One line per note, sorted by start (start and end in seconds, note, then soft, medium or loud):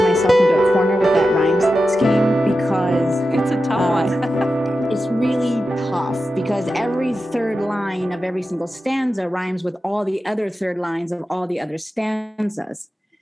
0.00 0.10 G3 medium
0.00 0.11 F#4 medium
0.00 0.11 A4 medium
0.00 0.26 A4 loud
0.00 0.12 B4 loud
0.13 0.53 G3 medium
0.13 0.53 F#4 medium
0.13 0.54 A4 medium
0.13 0.55 B4 medium
0.29 1.41 B4 loud
0.55 0.98 G3 medium
0.55 0.98 F#4 medium
0.55 0.99 A4 medium
0.55 0.99 B4 medium
1.01 1.12 G3 loud
1.01 1.12 F#4 medium
1.01 1.13 A4 medium
1.01 1.13 D5 loud
1.13 1.56 G3 loud
1.13 1.56 F#4 medium
1.13 1.57 A4 medium
1.13 1.57 B4 loud
1.59 1.66 G3 medium
1.59 1.67 F#4 medium
1.59 1.68 A4 medium
1.59 1.68 E5 loud
1.72 1.99 G3 medium
1.72 1.99 F#4 medium
1.72 2.00 A4 medium
1.72 2.00 D5 loud
2.01 2.43 C3 medium
2.01 2.44 B3 medium
2.01 2.45 D4 medium
2.01 2.45 E4 loud
2.47 2.86 C3 medium
2.47 2.87 B3 medium
2.47 2.87 D4 medium
2.47 2.88 E4 medium
2.88 3.31 C3 medium
2.88 3.31 B3 medium
2.88 3.32 D4 medium
2.88 3.32 E4 medium
3.34 3.73 C3 medium
3.34 3.74 B3 medium
3.34 3.75 D4 medium
3.34 3.75 G4 medium
3.76 4.02 C3 medium
3.76 4.03 B3 medium
3.76 4.04 D4 medium
3.76 4.04 E4 medium
4.05 4.32 C3 medium
4.05 4.32 B3 medium
4.05 4.33 D4 medium
4.05 4.33 E4 medium
4.34 4.76 C3 medium
4.34 4.77 B3 medium
4.34 4.77 D4 medium
4.34 4.78 E4 medium
4.80 5.19 C3 medium
4.80 5.20 B3 medium
4.80 5.20 D4 medium
4.80 5.21 E4 medium
5.21 5.64 C3 medium
5.21 5.64 B3 medium
5.21 5.65 D4 medium
5.21 5.65 E4 medium
5.67 6.06 C3 medium
5.67 6.07 B3 medium
5.67 6.08 D4 medium
5.67 6.08 G4 medium
6.09 6.35 C3 medium
6.09 6.36 B3 medium
6.09 6.37 D4 medium
6.09 6.37 E4 medium
6.38 6.65 C3 medium
6.38 6.65 B3 medium
6.38 6.66 D4 medium
6.38 6.66 E4 medium
6.67 7.09 E3 medium
6.67 7.10 D4 medium
6.67 7.10 F#4 medium
6.67 7.11 G4 loud
7.12 7.52 E3 medium
7.12 7.53 D4 medium
7.12 7.53 F#4 medium
7.12 7.54 G4 medium
7.54 7.97 E3 medium
7.54 7.97 D4 medium
7.54 7.98 F#4 medium
7.54 7.98 G4 medium
8.00 8.39 E3 medium
8.00 8.40 D4 medium
8.00 8.41 F#4 medium
8.00 8.41 G4 medium
8.42 8.69 E3 medium
8.42 8.69 D4 medium
8.42 8.70 F#4 medium
8.42 8.70 G4 medium
8.71 8.98 E3 medium
8.71 8.98 D4 medium
8.71 8.99 F#4 medium
8.71 8.99 G4 medium
9.00 9.42 G3 medium
9.00 9.43 F#4 medium
9.00 9.43 A4 medium
9.00 9.44 B4 medium
9.45 9.85 G3 medium
9.45 9.85 F#4 medium
9.45 9.86 A4 medium
9.45 9.87 B4 medium
9.87 10.30 G3 medium
9.87 10.30 F#4 medium
9.87 10.31 A4 medium
9.87 10.31 B4 medium
10.33 10.72 G3 medium
10.33 10.73 F#4 medium
10.33 10.73 A4 medium
10.33 10.74 D5 medium
10.74 11.01 G3 medium
10.74 11.02 F#4 medium
10.74 11.03 A4 medium
10.74 11.03 B4 medium
11.03 11.30 G3 medium
11.03 11.31 F#4 medium
11.03 11.32 A4 medium
11.03 11.32 B4 medium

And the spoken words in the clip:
myself into a corner with that rhyme scheme because It's a tough Uh, one. it's really tough because every third line of every single stanza rhymes with all the other third lines of all the other stanzas.